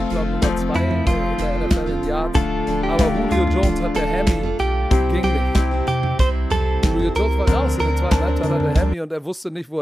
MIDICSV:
0, 0, Header, 1, 6, 480
1, 0, Start_track
1, 0, Key_signature, -1, "major"
1, 0, Tempo, 640615
1, 1761, Time_signature, 4, 2, 24, 8
1, 6704, End_track
2, 0, Start_track
2, 0, Title_t, "Clean electric guitar"
2, 0, Program_c, 0, 27
2, 566, Note_on_c, 0, 64, 66
2, 800, Note_off_c, 0, 64, 0
2, 803, Note_on_c, 0, 65, 81
2, 1732, Note_off_c, 0, 65, 0
2, 1761, Note_on_c, 0, 69, 96
2, 2120, Note_off_c, 0, 69, 0
2, 2123, Note_on_c, 0, 67, 77
2, 2457, Note_off_c, 0, 67, 0
2, 2487, Note_on_c, 0, 65, 79
2, 2966, Note_off_c, 0, 65, 0
2, 2969, Note_on_c, 0, 69, 84
2, 3442, Note_off_c, 0, 69, 0
2, 3445, Note_on_c, 0, 67, 86
2, 3917, Note_off_c, 0, 67, 0
2, 3926, Note_on_c, 0, 67, 90
2, 4395, Note_off_c, 0, 67, 0
2, 4404, Note_on_c, 0, 67, 82
2, 4642, Note_off_c, 0, 67, 0
2, 4645, Note_on_c, 0, 72, 90
2, 4710, Note_off_c, 0, 72, 0
2, 4882, Note_on_c, 0, 69, 86
2, 5331, Note_off_c, 0, 69, 0
2, 5365, Note_on_c, 0, 70, 88
2, 5813, Note_off_c, 0, 70, 0
2, 5846, Note_on_c, 0, 70, 98
2, 6704, Note_off_c, 0, 70, 0
2, 6704, End_track
3, 0, Start_track
3, 0, Title_t, "Steel-string acoustic guitar"
3, 0, Program_c, 1, 25
3, 0, Note_on_c, 1, 65, 74
3, 0, Note_on_c, 1, 69, 73
3, 74, Note_on_c, 1, 53, 63
3, 78, Note_off_c, 1, 65, 0
3, 81, Note_on_c, 1, 60, 68
3, 83, Note_off_c, 1, 69, 0
3, 87, Note_on_c, 1, 65, 73
3, 92, Note_on_c, 1, 69, 72
3, 428, Note_off_c, 1, 69, 0
3, 437, Note_on_c, 1, 69, 58
3, 438, Note_off_c, 1, 53, 0
3, 438, Note_off_c, 1, 65, 0
3, 441, Note_off_c, 1, 60, 0
3, 447, Note_on_c, 1, 65, 48
3, 456, Note_on_c, 1, 60, 48
3, 796, Note_off_c, 1, 60, 0
3, 798, Note_on_c, 1, 53, 60
3, 799, Note_off_c, 1, 69, 0
3, 802, Note_off_c, 1, 65, 0
3, 805, Note_on_c, 1, 60, 72
3, 811, Note_on_c, 1, 65, 61
3, 816, Note_on_c, 1, 69, 70
3, 1030, Note_off_c, 1, 53, 0
3, 1035, Note_off_c, 1, 60, 0
3, 1039, Note_off_c, 1, 65, 0
3, 1039, Note_on_c, 1, 53, 76
3, 1043, Note_off_c, 1, 69, 0
3, 1044, Note_on_c, 1, 60, 79
3, 1048, Note_on_c, 1, 65, 76
3, 1052, Note_on_c, 1, 69, 85
3, 1385, Note_off_c, 1, 69, 0
3, 1394, Note_on_c, 1, 69, 59
3, 1397, Note_off_c, 1, 65, 0
3, 1400, Note_off_c, 1, 53, 0
3, 1403, Note_off_c, 1, 60, 0
3, 1406, Note_on_c, 1, 65, 57
3, 1414, Note_on_c, 1, 60, 48
3, 1756, Note_on_c, 1, 53, 64
3, 1758, Note_off_c, 1, 69, 0
3, 1760, Note_off_c, 1, 60, 0
3, 1761, Note_off_c, 1, 65, 0
3, 1763, Note_on_c, 1, 62, 69
3, 1770, Note_on_c, 1, 65, 73
3, 1775, Note_on_c, 1, 69, 77
3, 1990, Note_off_c, 1, 53, 0
3, 1998, Note_off_c, 1, 62, 0
3, 1999, Note_on_c, 1, 53, 66
3, 2002, Note_off_c, 1, 65, 0
3, 2007, Note_on_c, 1, 62, 70
3, 2008, Note_off_c, 1, 69, 0
3, 2011, Note_on_c, 1, 65, 69
3, 2016, Note_on_c, 1, 69, 70
3, 2348, Note_off_c, 1, 69, 0
3, 2357, Note_off_c, 1, 65, 0
3, 2357, Note_on_c, 1, 69, 57
3, 2360, Note_off_c, 1, 53, 0
3, 2364, Note_off_c, 1, 62, 0
3, 2366, Note_on_c, 1, 65, 54
3, 2374, Note_on_c, 1, 62, 45
3, 2717, Note_off_c, 1, 62, 0
3, 2718, Note_on_c, 1, 53, 63
3, 2719, Note_off_c, 1, 69, 0
3, 2723, Note_off_c, 1, 65, 0
3, 2726, Note_on_c, 1, 62, 61
3, 2731, Note_on_c, 1, 65, 74
3, 2737, Note_on_c, 1, 69, 70
3, 2956, Note_off_c, 1, 53, 0
3, 2961, Note_off_c, 1, 62, 0
3, 2962, Note_on_c, 1, 50, 80
3, 2963, Note_off_c, 1, 65, 0
3, 2965, Note_off_c, 1, 69, 0
3, 2965, Note_on_c, 1, 53, 77
3, 2970, Note_on_c, 1, 62, 81
3, 2972, Note_on_c, 1, 65, 76
3, 2974, Note_on_c, 1, 69, 85
3, 3311, Note_off_c, 1, 69, 0
3, 3320, Note_on_c, 1, 69, 61
3, 3321, Note_off_c, 1, 50, 0
3, 3321, Note_off_c, 1, 65, 0
3, 3323, Note_off_c, 1, 53, 0
3, 3325, Note_off_c, 1, 62, 0
3, 3330, Note_on_c, 1, 65, 52
3, 3340, Note_on_c, 1, 62, 47
3, 3678, Note_on_c, 1, 55, 74
3, 3680, Note_off_c, 1, 69, 0
3, 3681, Note_off_c, 1, 62, 0
3, 3684, Note_on_c, 1, 60, 70
3, 3686, Note_off_c, 1, 65, 0
3, 3691, Note_on_c, 1, 64, 75
3, 3696, Note_on_c, 1, 72, 73
3, 3909, Note_off_c, 1, 55, 0
3, 3917, Note_off_c, 1, 60, 0
3, 3918, Note_on_c, 1, 55, 69
3, 3922, Note_off_c, 1, 64, 0
3, 3926, Note_on_c, 1, 60, 65
3, 3929, Note_off_c, 1, 72, 0
3, 3931, Note_on_c, 1, 64, 70
3, 3937, Note_on_c, 1, 72, 70
3, 4270, Note_off_c, 1, 72, 0
3, 4279, Note_off_c, 1, 55, 0
3, 4279, Note_on_c, 1, 72, 62
3, 4280, Note_off_c, 1, 64, 0
3, 4283, Note_off_c, 1, 60, 0
3, 4289, Note_on_c, 1, 64, 51
3, 4298, Note_on_c, 1, 60, 49
3, 4636, Note_off_c, 1, 60, 0
3, 4637, Note_on_c, 1, 55, 66
3, 4640, Note_off_c, 1, 72, 0
3, 4642, Note_off_c, 1, 64, 0
3, 4645, Note_on_c, 1, 60, 71
3, 4651, Note_on_c, 1, 64, 66
3, 4655, Note_on_c, 1, 72, 76
3, 4875, Note_off_c, 1, 55, 0
3, 4877, Note_off_c, 1, 60, 0
3, 4880, Note_on_c, 1, 48, 83
3, 4882, Note_off_c, 1, 64, 0
3, 4883, Note_off_c, 1, 72, 0
3, 4884, Note_on_c, 1, 55, 82
3, 4886, Note_on_c, 1, 60, 90
3, 4891, Note_on_c, 1, 64, 81
3, 4892, Note_on_c, 1, 72, 87
3, 5229, Note_off_c, 1, 72, 0
3, 5238, Note_off_c, 1, 64, 0
3, 5238, Note_on_c, 1, 72, 57
3, 5241, Note_off_c, 1, 48, 0
3, 5242, Note_off_c, 1, 55, 0
3, 5244, Note_off_c, 1, 60, 0
3, 5247, Note_on_c, 1, 64, 54
3, 5256, Note_on_c, 1, 60, 45
3, 5594, Note_off_c, 1, 60, 0
3, 5597, Note_on_c, 1, 53, 62
3, 5600, Note_off_c, 1, 72, 0
3, 5603, Note_on_c, 1, 60, 65
3, 5604, Note_off_c, 1, 64, 0
3, 5609, Note_on_c, 1, 62, 68
3, 5616, Note_on_c, 1, 70, 66
3, 5827, Note_off_c, 1, 53, 0
3, 5834, Note_off_c, 1, 60, 0
3, 5836, Note_on_c, 1, 53, 62
3, 5840, Note_off_c, 1, 62, 0
3, 5843, Note_on_c, 1, 60, 68
3, 5846, Note_off_c, 1, 70, 0
3, 5849, Note_on_c, 1, 62, 69
3, 5855, Note_on_c, 1, 70, 80
3, 6187, Note_off_c, 1, 70, 0
3, 6196, Note_on_c, 1, 70, 52
3, 6197, Note_off_c, 1, 62, 0
3, 6198, Note_off_c, 1, 53, 0
3, 6202, Note_off_c, 1, 60, 0
3, 6206, Note_on_c, 1, 62, 50
3, 6215, Note_on_c, 1, 60, 48
3, 6551, Note_off_c, 1, 60, 0
3, 6552, Note_on_c, 1, 53, 64
3, 6556, Note_off_c, 1, 62, 0
3, 6558, Note_off_c, 1, 70, 0
3, 6560, Note_on_c, 1, 60, 63
3, 6565, Note_on_c, 1, 62, 62
3, 6570, Note_on_c, 1, 70, 70
3, 6704, Note_off_c, 1, 53, 0
3, 6704, Note_off_c, 1, 60, 0
3, 6704, Note_off_c, 1, 62, 0
3, 6704, Note_off_c, 1, 70, 0
3, 6704, End_track
4, 0, Start_track
4, 0, Title_t, "Upright piano"
4, 0, Program_c, 2, 0
4, 0, Control_c, 2, 64, 127
4, 0, Note_on_c, 2, 57, 87
4, 0, Note_on_c, 2, 60, 73
4, 0, Note_on_c, 2, 65, 99
4, 279, Note_off_c, 2, 57, 0
4, 282, Note_off_c, 2, 60, 0
4, 283, Note_off_c, 2, 65, 0
4, 318, Note_on_c, 2, 57, 84
4, 322, Note_on_c, 2, 60, 79
4, 327, Note_on_c, 2, 53, 89
4, 1200, Note_off_c, 2, 57, 0
4, 1202, Note_off_c, 2, 60, 0
4, 1204, Note_off_c, 2, 53, 0
4, 1756, Note_on_c, 2, 57, 73
4, 1758, Note_on_c, 2, 62, 68
4, 1759, Note_on_c, 2, 50, 62
4, 1764, Note_on_c, 2, 65, 79
4, 1769, Control_c, 2, 64, 0
4, 1900, Control_c, 2, 64, 127
4, 2199, Note_off_c, 2, 57, 0
4, 2200, Note_off_c, 2, 62, 0
4, 2202, Note_off_c, 2, 65, 0
4, 2238, Note_on_c, 2, 57, 75
4, 2242, Note_on_c, 2, 62, 66
4, 2246, Note_on_c, 2, 65, 78
4, 2450, Note_off_c, 2, 50, 0
4, 3120, Note_off_c, 2, 57, 0
4, 3122, Note_off_c, 2, 62, 0
4, 3124, Note_off_c, 2, 65, 0
4, 3676, Note_on_c, 2, 60, 73
4, 3679, Note_on_c, 2, 64, 69
4, 3680, Note_on_c, 2, 48, 64
4, 3684, Note_on_c, 2, 67, 81
4, 3689, Control_c, 2, 64, 0
4, 3822, Control_c, 2, 64, 127
4, 4118, Note_off_c, 2, 60, 0
4, 4120, Note_off_c, 2, 64, 0
4, 4123, Note_off_c, 2, 67, 0
4, 4157, Note_on_c, 2, 60, 75
4, 4162, Note_on_c, 2, 64, 69
4, 4165, Note_on_c, 2, 67, 81
4, 4370, Note_off_c, 2, 48, 0
4, 5039, Note_off_c, 2, 60, 0
4, 5042, Note_off_c, 2, 64, 0
4, 5043, Note_off_c, 2, 67, 0
4, 5597, Note_on_c, 2, 60, 72
4, 5600, Note_on_c, 2, 50, 62
4, 5601, Note_on_c, 2, 62, 61
4, 5606, Note_on_c, 2, 70, 77
4, 5609, Control_c, 2, 64, 0
4, 5749, Control_c, 2, 64, 127
4, 6039, Note_off_c, 2, 60, 0
4, 6041, Note_off_c, 2, 62, 0
4, 6044, Note_off_c, 2, 70, 0
4, 6077, Note_on_c, 2, 60, 72
4, 6081, Note_on_c, 2, 62, 64
4, 6085, Note_on_c, 2, 81, 76
4, 6291, Note_off_c, 2, 50, 0
4, 6704, Note_off_c, 2, 60, 0
4, 6704, Note_off_c, 2, 62, 0
4, 6704, Note_off_c, 2, 81, 0
4, 6704, End_track
5, 0, Start_track
5, 0, Title_t, "Sub bass"
5, 0, Program_c, 3, 38
5, 81, Note_on_c, 3, 29, 97
5, 278, Note_off_c, 3, 29, 0
5, 319, Note_on_c, 3, 29, 95
5, 517, Note_off_c, 3, 29, 0
5, 561, Note_on_c, 3, 41, 95
5, 758, Note_off_c, 3, 41, 0
5, 798, Note_on_c, 3, 29, 98
5, 996, Note_off_c, 3, 29, 0
5, 1040, Note_on_c, 3, 29, 104
5, 1237, Note_off_c, 3, 29, 0
5, 1281, Note_on_c, 3, 26, 94
5, 1478, Note_off_c, 3, 26, 0
5, 1519, Note_on_c, 3, 25, 84
5, 1716, Note_off_c, 3, 25, 0
5, 1761, Note_on_c, 3, 26, 100
5, 1958, Note_off_c, 3, 26, 0
5, 2001, Note_on_c, 3, 26, 90
5, 2198, Note_off_c, 3, 26, 0
5, 2241, Note_on_c, 3, 26, 95
5, 2438, Note_off_c, 3, 26, 0
5, 2481, Note_on_c, 3, 38, 98
5, 2678, Note_off_c, 3, 38, 0
5, 2720, Note_on_c, 3, 26, 93
5, 2917, Note_off_c, 3, 26, 0
5, 2960, Note_on_c, 3, 26, 103
5, 3201, Note_on_c, 3, 29, 91
5, 3213, Note_off_c, 3, 26, 0
5, 3398, Note_off_c, 3, 29, 0
5, 3442, Note_on_c, 3, 35, 84
5, 3638, Note_off_c, 3, 35, 0
5, 3680, Note_on_c, 3, 36, 103
5, 3877, Note_off_c, 3, 36, 0
5, 3922, Note_on_c, 3, 36, 98
5, 4118, Note_off_c, 3, 36, 0
5, 4161, Note_on_c, 3, 36, 91
5, 4358, Note_off_c, 3, 36, 0
5, 4398, Note_on_c, 3, 48, 108
5, 4596, Note_off_c, 3, 48, 0
5, 4640, Note_on_c, 3, 36, 96
5, 4837, Note_off_c, 3, 36, 0
5, 4880, Note_on_c, 3, 36, 93
5, 5077, Note_off_c, 3, 36, 0
5, 5120, Note_on_c, 3, 31, 109
5, 5317, Note_off_c, 3, 31, 0
5, 5363, Note_on_c, 3, 37, 90
5, 5559, Note_off_c, 3, 37, 0
5, 5600, Note_on_c, 3, 38, 104
5, 5797, Note_off_c, 3, 38, 0
5, 5842, Note_on_c, 3, 38, 84
5, 6038, Note_off_c, 3, 38, 0
5, 6081, Note_on_c, 3, 38, 105
5, 6278, Note_off_c, 3, 38, 0
5, 6319, Note_on_c, 3, 50, 98
5, 6516, Note_off_c, 3, 50, 0
5, 6561, Note_on_c, 3, 38, 105
5, 6704, Note_off_c, 3, 38, 0
5, 6704, End_track
6, 0, Start_track
6, 0, Title_t, "Drums"
6, 78, Note_on_c, 9, 42, 73
6, 153, Note_off_c, 9, 42, 0
6, 314, Note_on_c, 9, 42, 92
6, 317, Note_on_c, 9, 38, 109
6, 319, Note_on_c, 9, 36, 105
6, 323, Note_on_c, 9, 39, 89
6, 389, Note_off_c, 9, 42, 0
6, 392, Note_off_c, 9, 38, 0
6, 394, Note_off_c, 9, 36, 0
6, 398, Note_off_c, 9, 39, 0
6, 558, Note_on_c, 9, 42, 59
6, 560, Note_on_c, 9, 43, 60
6, 632, Note_off_c, 9, 42, 0
6, 635, Note_off_c, 9, 43, 0
6, 680, Note_on_c, 9, 43, 67
6, 755, Note_off_c, 9, 43, 0
6, 799, Note_on_c, 9, 36, 96
6, 799, Note_on_c, 9, 42, 77
6, 874, Note_off_c, 9, 36, 0
6, 874, Note_off_c, 9, 42, 0
6, 1039, Note_on_c, 9, 42, 66
6, 1042, Note_on_c, 9, 39, 68
6, 1114, Note_off_c, 9, 42, 0
6, 1117, Note_off_c, 9, 39, 0
6, 1279, Note_on_c, 9, 42, 86
6, 1281, Note_on_c, 9, 36, 115
6, 1281, Note_on_c, 9, 38, 107
6, 1283, Note_on_c, 9, 39, 80
6, 1354, Note_off_c, 9, 42, 0
6, 1356, Note_off_c, 9, 36, 0
6, 1356, Note_off_c, 9, 38, 0
6, 1358, Note_off_c, 9, 39, 0
6, 1404, Note_on_c, 9, 43, 62
6, 1479, Note_off_c, 9, 43, 0
6, 1522, Note_on_c, 9, 42, 54
6, 1597, Note_off_c, 9, 42, 0
6, 1761, Note_on_c, 9, 36, 117
6, 1763, Note_on_c, 9, 42, 86
6, 1836, Note_off_c, 9, 36, 0
6, 1838, Note_off_c, 9, 42, 0
6, 2001, Note_on_c, 9, 42, 76
6, 2076, Note_off_c, 9, 42, 0
6, 2238, Note_on_c, 9, 42, 93
6, 2240, Note_on_c, 9, 36, 111
6, 2241, Note_on_c, 9, 38, 110
6, 2243, Note_on_c, 9, 39, 82
6, 2313, Note_off_c, 9, 42, 0
6, 2315, Note_off_c, 9, 36, 0
6, 2316, Note_off_c, 9, 38, 0
6, 2318, Note_off_c, 9, 39, 0
6, 2478, Note_on_c, 9, 42, 60
6, 2481, Note_on_c, 9, 43, 63
6, 2553, Note_off_c, 9, 42, 0
6, 2556, Note_off_c, 9, 43, 0
6, 2602, Note_on_c, 9, 43, 67
6, 2677, Note_off_c, 9, 43, 0
6, 2721, Note_on_c, 9, 36, 98
6, 2723, Note_on_c, 9, 42, 74
6, 2796, Note_off_c, 9, 36, 0
6, 2798, Note_off_c, 9, 42, 0
6, 2959, Note_on_c, 9, 42, 69
6, 2962, Note_on_c, 9, 39, 66
6, 3034, Note_off_c, 9, 42, 0
6, 3037, Note_off_c, 9, 39, 0
6, 3197, Note_on_c, 9, 42, 94
6, 3199, Note_on_c, 9, 38, 100
6, 3201, Note_on_c, 9, 36, 109
6, 3201, Note_on_c, 9, 39, 72
6, 3272, Note_off_c, 9, 42, 0
6, 3274, Note_off_c, 9, 38, 0
6, 3276, Note_off_c, 9, 36, 0
6, 3276, Note_off_c, 9, 39, 0
6, 3323, Note_on_c, 9, 43, 63
6, 3398, Note_off_c, 9, 43, 0
6, 3440, Note_on_c, 9, 42, 58
6, 3515, Note_off_c, 9, 42, 0
6, 3679, Note_on_c, 9, 42, 92
6, 3680, Note_on_c, 9, 36, 115
6, 3754, Note_off_c, 9, 42, 0
6, 3755, Note_off_c, 9, 36, 0
6, 3920, Note_on_c, 9, 42, 77
6, 3995, Note_off_c, 9, 42, 0
6, 4156, Note_on_c, 9, 42, 91
6, 4159, Note_on_c, 9, 38, 105
6, 4161, Note_on_c, 9, 36, 110
6, 4163, Note_on_c, 9, 39, 86
6, 4231, Note_off_c, 9, 42, 0
6, 4234, Note_off_c, 9, 38, 0
6, 4236, Note_off_c, 9, 36, 0
6, 4237, Note_off_c, 9, 39, 0
6, 4398, Note_on_c, 9, 42, 59
6, 4400, Note_on_c, 9, 43, 64
6, 4473, Note_off_c, 9, 42, 0
6, 4475, Note_off_c, 9, 43, 0
6, 4520, Note_on_c, 9, 43, 72
6, 4595, Note_off_c, 9, 43, 0
6, 4639, Note_on_c, 9, 42, 76
6, 4640, Note_on_c, 9, 36, 97
6, 4714, Note_off_c, 9, 42, 0
6, 4715, Note_off_c, 9, 36, 0
6, 4875, Note_on_c, 9, 42, 70
6, 4875, Note_on_c, 9, 43, 69
6, 4878, Note_on_c, 9, 39, 68
6, 4950, Note_off_c, 9, 42, 0
6, 4950, Note_off_c, 9, 43, 0
6, 4953, Note_off_c, 9, 39, 0
6, 5117, Note_on_c, 9, 42, 93
6, 5119, Note_on_c, 9, 38, 107
6, 5121, Note_on_c, 9, 36, 108
6, 5122, Note_on_c, 9, 39, 74
6, 5192, Note_off_c, 9, 42, 0
6, 5193, Note_off_c, 9, 38, 0
6, 5196, Note_off_c, 9, 36, 0
6, 5197, Note_off_c, 9, 39, 0
6, 5241, Note_on_c, 9, 43, 66
6, 5316, Note_off_c, 9, 43, 0
6, 5358, Note_on_c, 9, 42, 62
6, 5433, Note_off_c, 9, 42, 0
6, 5600, Note_on_c, 9, 36, 110
6, 5600, Note_on_c, 9, 42, 91
6, 5674, Note_off_c, 9, 42, 0
6, 5675, Note_off_c, 9, 36, 0
6, 5841, Note_on_c, 9, 42, 74
6, 5916, Note_off_c, 9, 42, 0
6, 6077, Note_on_c, 9, 42, 88
6, 6080, Note_on_c, 9, 38, 111
6, 6081, Note_on_c, 9, 36, 109
6, 6082, Note_on_c, 9, 39, 95
6, 6152, Note_off_c, 9, 42, 0
6, 6155, Note_off_c, 9, 36, 0
6, 6155, Note_off_c, 9, 38, 0
6, 6157, Note_off_c, 9, 39, 0
6, 6319, Note_on_c, 9, 42, 59
6, 6321, Note_on_c, 9, 43, 62
6, 6394, Note_off_c, 9, 42, 0
6, 6396, Note_off_c, 9, 43, 0
6, 6444, Note_on_c, 9, 43, 66
6, 6519, Note_off_c, 9, 43, 0
6, 6561, Note_on_c, 9, 36, 93
6, 6561, Note_on_c, 9, 42, 72
6, 6636, Note_off_c, 9, 36, 0
6, 6636, Note_off_c, 9, 42, 0
6, 6704, End_track
0, 0, End_of_file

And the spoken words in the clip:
Ich glaube Nummer zwei äh, in der NFL in Yards. Aber Julio Jones hatte Hammy, ging nicht. Julio Jones war raus in der zweiten Halbzeit, hatte Hammy und er wusste nicht, wo